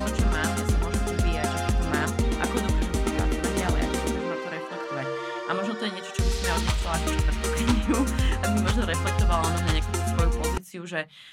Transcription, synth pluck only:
0.19 C4
0.44 F5
0.69 G#4
0.94 C5
1.07 G#4
1.19 F5
1.44 F5
1.69 G#4
1.94 F4
2.19 A#3
2.44 A#4
2.69 D#4
2.94 G4
3.07 D#4
3.19 A#4
3.44 A#4
3.69 D#4
3.94 C4
6.19 A#3 A#4
6.44 A#4 A#5
6.69 D#4 D#5
6.94 G4 G5
7.07 D#4 D#5
7.19 A#4 A#5
7.44 A#4 A#5
7.69 D#4 D#5
7.94 C4 C5
8.19 C4 C5
8.44 F5 F6
8.69 G#4 G#5
8.94 C5 C6
9.07 G#4 G#5
9.19 F5 F6
9.44 F5 F6
9.69 G#4 G#5
9.94 F4 F5
10.19 A#3 A#4
10.44 A#4 A#5

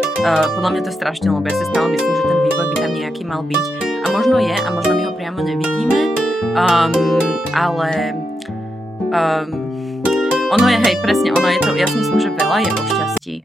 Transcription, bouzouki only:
0.03 D5
0.16 C5
0.36 D#5
0.43 D5
1.50 C5
1.75 A#4
1.99 C5
2.51 D5
2.76 D#5
3.54 D5
3.81 A#4
4.06 C5
4.57 D5
4.84 D#5
5.64 A#4
5.91 G4
6.17 A4
6.68 A#4
6.94 C5
7.20 A4
7.46 G4
10.05 A#4
10.31 C5
10.58 D5
10.84 D5
11.36 C5
11.62 A#4
11.87 A4
12.40 G4
12.64 A4
12.70 G4
12.77 A4
12.90 G4

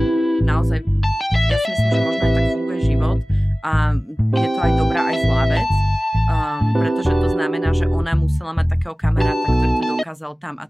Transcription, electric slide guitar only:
Already playing: E4
1.04 A5
1.21 G5
1.35 E5
1.51 D5
1.65 E5
1.95 E5
4.37 G5
4.97 A5
5.13 E5
5.57 A5
9.22 A5
9.83 A5
9.99 D#5

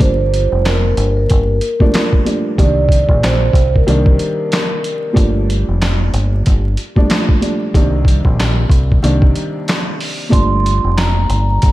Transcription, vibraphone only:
0.01 C5
0.65 A#4
1.17 A#4
2.59 D5
3.23 C5
3.74 A#4
10.33 C6
10.97 A#5
11.49 A#5

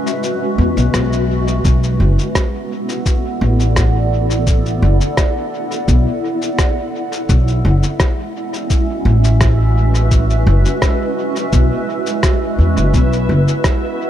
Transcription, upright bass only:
0.58 E2
0.77 B1
0.94 B1
1.65 B1
2.00 F#1
3.41 A1
4.82 F#1
5.88 B1
7.29 B1
7.65 F#1
9.05 A1
10.47 F#1
11.53 B1
12.59 E2
12.77 F#1
12.94 B1
13.29 F#1

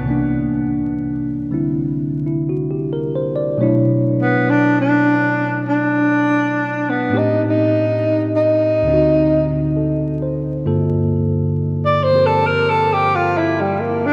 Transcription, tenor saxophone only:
4.22 B3
4.50 D4
4.81 D4
5.69 D4
6.89 B3
7.17 D#4
7.49 D#4
8.36 D#4
11.85 D5
12.04 C5
12.26 A4
12.47 A#4
12.70 A4
12.93 G4
13.15 F4
13.38 E4
13.61 G3
13.80 A#3
14.06 D4

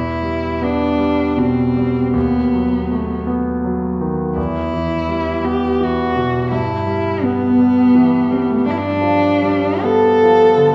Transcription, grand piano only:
Already playing: E2
0.22 G3
0.62 B3
0.98 G3
1.37 B2
1.76 G3
2.14 D#2
2.53 F#3
2.90 A3
3.27 B3
3.64 F#3
4.01 D#3
4.36 E2
4.74 E3
5.08 G3
5.45 B3
5.80 E3
6.16 B2
6.52 G2
6.87 G3
7.24 B3
7.59 G3
7.95 E3
8.30 G3
8.66 G2
9.01 F3
9.42 G3
9.84 B3
10.23 F3
10.56 D3

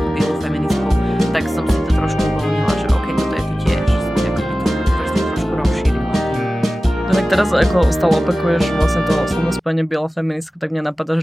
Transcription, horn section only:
Already playing: A#3 D4 G4 A#4
0.43 G3 G4
0.71 G3 C#4 G4
1.41 F3 A#3 C#4 F4
1.90 G3 C4 D#4 G4
2.40 G#3 C4 D#4 G#4
2.89 C4 D#4 G4 C5
3.68 D4 F4 D5
4.37 C4 C5
4.66 C4 D#4 F4 C5
5.36 A3 C4 D#4 A4
5.86 G3 A#3 D#4 G4
6.64 G3 G4
6.84 A#3 D4 F4 A#4
7.14 G#3 D4 F4 G#4
7.63 D#4 G4 A#4 D#5
8.33 D4 D5
8.60 D4 G4 A#4 D5
9.31 A#3 D4 G4 A#4

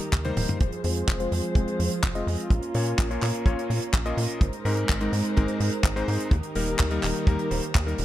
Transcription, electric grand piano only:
0.25 G3 A#3 D#4 C5
0.84 G#3 C4 F4 C5
1.20 G#3 C4 F4 C5
1.56 G#3 C4 F4 C5
2.15 G#3 C4 F4 D#5
2.75 A#2 A#3 C#4 F4 C#5
3.10 A#2 A#3 C#4 F4 C#5
3.46 A#2 A#3 C#4 F4 C#5
4.06 A#2 A#3 C#4 F4 D#5
4.65 G#2 G#3 C4 D#4 A#4
5.01 G#2 G#3 C4 D#4 A#4
5.36 G#2 G#3 C4 D#4 A#4
5.96 G#2 G#3 C4 D#4 C5
6.56 G3 A#3 D#4 A#4
6.91 G3 A#3 D#4 A#4
7.27 G3 A#3 D#4 A#4
7.51 G3 A#3 D#4 C5
7.87 G3 A#3 D#4 A#4

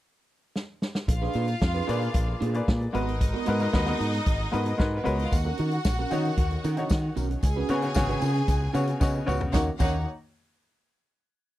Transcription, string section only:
1.08 F4 F5
2.94 D#4 D#5
4.97 B3 B4
5.06 C#4 C#5
5.16 D#4 D#5
5.25 F4 F5
5.33 F#4 F#5
7.42 G#4 G#5
9.53 D#4 C#5 F#5
9.79 D#4 C#5 F#5

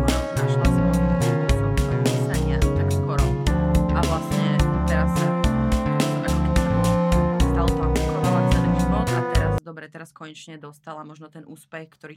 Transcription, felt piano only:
0.08 D#4
0.64 C#4
1.21 F4
1.49 C#4
2.05 D#4
2.62 C#4
3.19 F4
3.47 D4
4.03 E4
4.59 D4
5.16 F4
5.44 D4
6.00 E4
6.56 D4
7.12 F4
7.40 C#4
7.96 D#4
8.52 C#4
9.07 F4
9.36 C#4

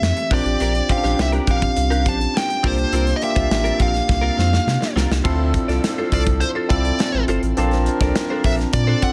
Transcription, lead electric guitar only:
Already playing: E5
0.34 D5
0.92 F5
1.21 E5
1.51 F5
2.08 A5
2.37 G5
2.66 C5
3.16 D#5
3.23 E5
3.82 F5
6.13 D5
6.40 C5
6.69 D5
8.45 E5
8.73 D5
9.03 F#5

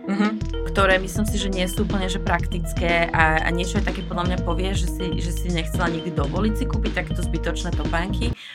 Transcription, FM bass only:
0.41 E1
1.16 E1
1.90 E1
2.39 E1
3.14 E1
3.39 G#1
4.38 G#1
5.12 G#1
6.36 G#1
7.10 G#1
7.85 F#1
8.10 A#1

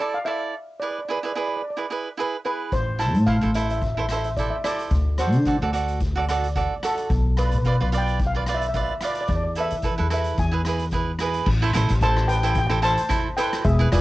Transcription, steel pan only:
0.00 D5
0.14 F5
0.25 E5
0.80 D5
0.91 D5
0.98 D5
1.05 D5
1.10 D5
1.18 D5
1.24 D5
1.32 D5
1.40 D5
1.48 D5
1.56 D5
1.62 D5
1.70 D5
2.46 B4
2.73 C5
3.00 A5
3.27 F5
3.55 E5
3.65 E5
3.71 E5
3.78 E5
3.86 E5
3.95 E5
4.01 E5
4.11 E5
4.17 E5
4.25 E5
4.37 D5
4.50 E5
4.64 D5
5.19 C5
6.85 A4
7.39 B4
7.49 B4
7.58 B4
7.64 B4
7.72 B4
7.81 B4
7.98 G5
8.27 F5
8.54 E5
8.61 E5
8.69 E5
8.74 E5
8.81 E5
8.89 E5
9.05 D5
9.12 D5
9.21 D5
9.28 D5
9.36 D5
9.44 D5
9.60 E5
10.14 E5
10.39 G#5
12.03 C5 A5
12.28 B4 G5
12.36 G5
12.44 G5
12.50 G5
12.58 G5
12.67 G5
12.83 C5 A5
13.37 B4 G5
13.65 G#4 E5
13.92 F4 D5

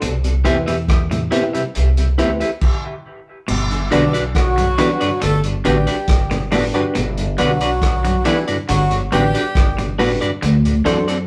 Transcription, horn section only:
3.92 D3 D4
4.35 F#3 F#4
5.22 A3 A4
5.65 G3 G4
7.38 F#3 F#4
8.25 E3 E4
8.69 F#3 F#4
9.12 G3 G4

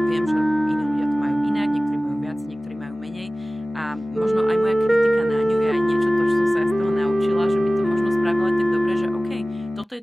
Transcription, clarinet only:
Already playing: F4
0.26 D#4
0.82 D4
4.16 A4
4.89 A#4
5.21 A#4
5.30 A4
5.72 F4
6.71 G4
7.84 F4

